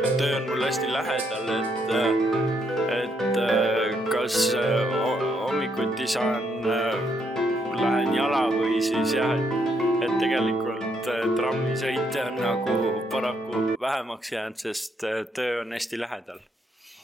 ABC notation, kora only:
X:1
M:4/4
L:1/16
Q:"Swing 16ths" 1/4=105
K:C
V:1 name="Kora"
[Ae] z d c B A B c d e G A B c A G- | G F C c C C G2 e A2 d e3 d- | d F C c C2 G2 e A2 d e3 d- | d F C c C C G2 e A2 d e3 d- |
d F C2 C C G2 e3 d e3 d- | d F C c C C G2 e A2 d e3 d |]
V:2 name="Kora" clef=bass
C,2 z2 C2 z C z2 A,,2 z A,,2 z | C,2 z E2 z G,2 A,,2 z A,2 z A,,2 | C,2 z E2 z G,2 A,,2 z A,2 z A,,2 | C,2 z E2 z G,2 A,,2 z A,2 z A,,2 |
C,2 z E2 z G,2 A,,2 z A,2 z A,,2 | C,2 z E2 z G,2 A,,2 z A,2 z A,,2 |]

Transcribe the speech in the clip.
töö on mul hästi lähedal, et äh, et äh, kas äh, hommikuti saan äh,, lähen jala või siis jah, et et tegelikult äh, trammisõite on nagu paraku vähemaks jäänud, sest äh, töö on hästi lähedal.